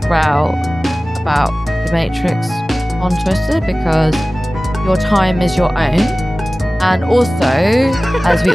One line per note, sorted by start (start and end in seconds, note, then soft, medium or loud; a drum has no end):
0.02 0.24 A1 loud
0.02 0.21 A2 medium
0.02 0.31 D#5 medium
0.02 closed hi-hat medium
0.22 0.83 A2 medium
0.22 0.32 A2 loud
0.22 closed hi-hat medium
0.33 1.32 E2 loud
0.33 0.42 E5 medium
0.43 1.46 C#3 medium
0.43 0.82 F#5 medium
0.64 1.24 E3 medium
0.64 closed hi-hat medium
0.84 1.02 A2 medium
0.84 1.02 G#5 medium
0.84 snare loud
0.84 clap medium
1.04 1.65 A2 medium
1.04 1.23 A5 medium
1.15 closed hi-hat medium
1.25 2.26 E3 medium
1.25 1.43 B5 medium
1.36 2.24 A1 loud
1.36 closed hi-hat medium
1.46 1.64 C#6 medium
1.46 closed hi-hat medium
1.66 1.86 A2 loud
1.66 1.95 D#5 loud
1.66 closed hi-hat medium
1.87 2.47 A2 medium
1.87 closed hi-hat medium
1.97 2.06 E5 medium
2.08 3.10 C#3 medium
2.08 2.46 F#5 medium
2.28 2.48 A2 loud
2.28 2.88 E3 medium
2.28 closed hi-hat medium
2.48 2.68 A2 medium
2.48 2.66 G#5 medium
2.69 3.28 A1 loud
2.69 3.31 A2 medium
2.69 3.08 F#5 medium
2.69 snare loud
2.69 clap loud
2.80 closed hi-hat medium
2.90 3.31 E3 medium
2.90 closed hi-hat medium
3.10 3.28 G#5 medium
3.10 closed hi-hat medium
3.10 open hi-hat medium
3.16 closed hi-hat medium
3.21 closed hi-hat medium
3.26 closed hi-hat medium
3.31 3.53 G#1 loud
3.31 3.50 G#2 medium
3.31 6.56 G#3 medium
3.31 6.56 G#4 medium
3.31 6.56 B4 medium
3.31 6.56 D#5 medium
3.31 3.60 D#5 medium
3.31 closed hi-hat medium
3.51 4.11 G#2 medium
3.51 3.61 G#2 loud
3.51 closed hi-hat medium
3.61 4.60 G#1 loud
3.61 3.70 E5 medium
3.71 4.74 B2 loud
3.71 4.11 F#5 medium
3.93 4.53 D#3 medium
3.93 closed hi-hat medium
4.12 4.33 G#2 medium
4.12 4.30 G#5 medium
4.12 snare loud
4.12 clap medium
4.34 4.94 G#2 medium
4.34 4.51 A5 medium
4.44 closed hi-hat medium
4.54 5.55 D#3 loud
4.54 4.72 B5 medium
4.64 5.53 G#1 loud
4.64 closed hi-hat medium
4.75 4.93 C#6 medium
4.75 cross-stick loud
4.75 closed hi-hat medium
4.95 5.15 G#2 medium
4.95 5.24 D#5 loud
4.95 closed hi-hat medium
5.16 5.76 G#2 medium
5.16 closed hi-hat medium
5.27 5.35 E5 medium
5.36 6.39 B2 medium
5.36 5.75 F#5 medium
5.56 6.56 F#1 loud
5.56 6.17 D#3 medium
5.56 closed hi-hat medium
5.77 5.97 G#2 medium
5.77 5.95 G#5 medium
5.98 6.60 G#2 medium
5.98 6.36 F#5 medium
5.98 snare loud
5.98 clap loud
6.08 closed hi-hat medium
6.19 6.60 D#3 medium
6.19 closed hi-hat medium
6.39 6.57 G#5 medium
6.39 cross-stick medium
6.39 closed hi-hat soft
6.46 closed hi-hat medium
6.53 closed hi-hat medium
6.59 6.82 A1 loud
6.59 6.78 A2 medium
6.59 8.46 A3 medium
6.59 8.46 E4 medium
6.59 8.46 A4 medium
6.59 8.46 C#5 medium
6.59 6.89 D#5 medium
6.59 closed hi-hat medium
6.80 7.41 A2 medium
6.80 6.90 A2 loud
6.80 closed hi-hat medium
6.91 7.89 E2 loud
6.91 6.99 E5 medium
7.00 8.03 C#3 medium
7.00 7.39 F#5 medium
7.21 7.81 E3 medium
7.21 closed hi-hat medium
7.42 7.60 A2 medium
7.42 7.60 G#5 medium
7.42 snare loud
7.42 clap medium
7.61 8.22 A2 medium
7.61 7.80 A5 medium
7.73 closed hi-hat medium
7.83 8.46 E3 medium
7.83 8.01 B5 medium
7.93 8.46 A1 loud
7.93 closed hi-hat medium
8.03 8.21 C#6 medium
8.03 cross-stick loud
8.03 closed hi-hat medium
8.24 8.43 A2 loud
8.24 8.46 D#5 loud
8.24 closed hi-hat medium